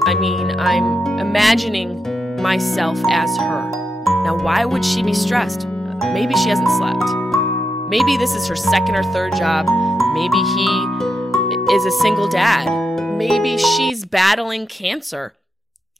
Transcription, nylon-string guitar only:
0.06 2.02 F#2 medium
0.38 1.68 C#3 soft
0.71 1.37 A#3 soft
1.06 2.03 C#4 medium
1.38 2.03 A#3 soft
2.05 4.02 B2 medium
2.38 3.68 F#3 soft
2.72 3.39 D#4 soft
3.07 4.03 F#4 medium
3.40 4.04 D#4 soft
4.06 5.99 F#2 medium
4.39 5.67 C#3 medium
4.71 5.36 F#3 medium
5.04 6.00 G#3 medium
5.37 6.01 F#3 medium
6.02 7.93 B2 medium
6.35 7.61 F#3 medium
6.68 7.31 D#4 medium
7.00 7.95 F#4 medium
7.32 7.96 D#4 soft
7.98 8.62 F#2 medium
8.31 8.63 C#3 soft
8.63 9.96 F#2 medium
8.97 9.96 C#3 soft
9.32 9.98 F#3 soft
9.67 9.99 A#3 soft
10.00 11.96 B2 medium
10.33 11.63 F#3 soft
10.67 11.96 D#4 soft
11.00 11.65 B4 medium
11.34 11.98 F#4 soft
11.66 11.99 B4 soft
11.99 13.90 E3 medium
12.32 13.58 B3 soft
12.66 13.90 E4 soft
12.98 13.61 B4 medium
13.30 13.90 G#4 medium
13.62 13.90 B4 medium

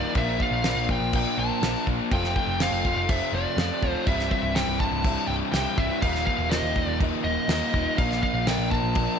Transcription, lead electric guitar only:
0.00 0.12 D5 medium
0.18 0.42 E5 loud
0.42 0.87 F5 loud
0.91 1.15 G5 loud
1.16 1.39 G5 medium
1.39 1.84 A5 loud
2.13 2.35 G5 loud
2.37 2.61 G5 medium
2.62 2.97 F5 medium
2.98 3.10 F5 medium
3.10 3.34 E5 medium
3.34 3.90 D5 medium
3.90 4.07 C5 medium
4.08 4.31 E5 loud
4.32 4.57 E5 loud
4.55 4.80 G5 loud
4.80 5.26 A5 loud
5.27 5.34 G5 loud
5.52 5.78 G5 loud
5.78 6.01 E5 loud
6.02 6.25 F5 loud
6.26 6.50 F5 medium
6.51 6.85 D#5 medium
6.85 6.97 D5 medium
7.24 7.98 D#5 medium
7.98 8.22 F5 loud
8.23 8.48 F5 loud
8.47 8.71 G5 loud
8.71 9.19 A5 loud

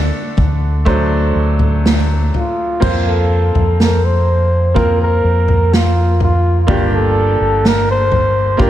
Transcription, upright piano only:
0.00 0.34 D3 medium
0.00 0.76 A3 medium
0.00 0.77 D4 medium
0.00 0.77 F#4 medium
0.00 0.77 A4 medium
0.85 2.72 F#3 medium
0.85 2.72 A3 medium
0.85 2.72 D4 medium
0.85 2.73 C5 medium
2.80 4.65 A#3 medium
2.80 4.65 C4 medium
2.80 4.66 F4 medium
2.80 4.66 C5 medium
4.74 6.58 A#3 medium
4.74 6.58 C4 medium
4.74 6.58 F4 medium
4.74 6.58 A#4 medium
6.67 8.07 G2 medium
6.67 8.49 A#3 medium
6.67 8.49 D4 medium
6.67 8.49 F4 medium
6.67 8.50 G4 medium
8.57 8.69 A#3 medium
8.57 8.69 D4 medium
8.57 8.69 F4 medium
8.57 8.69 G4 medium

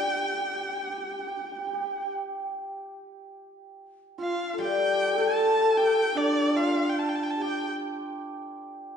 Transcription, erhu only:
0.00 2.13 G5 medium
4.21 4.57 F5 medium
4.61 5.22 G5 loud
5.21 5.79 A5 medium
5.77 6.19 G5 loud
6.17 6.58 D5 loud
6.57 6.91 F5 medium
6.90 7.00 G5 medium
6.99 7.10 A5 medium
7.09 7.17 G5 medium
7.15 7.25 A5 medium
7.23 7.32 G5 medium
7.30 7.43 A5 medium
7.41 7.70 G5 medium

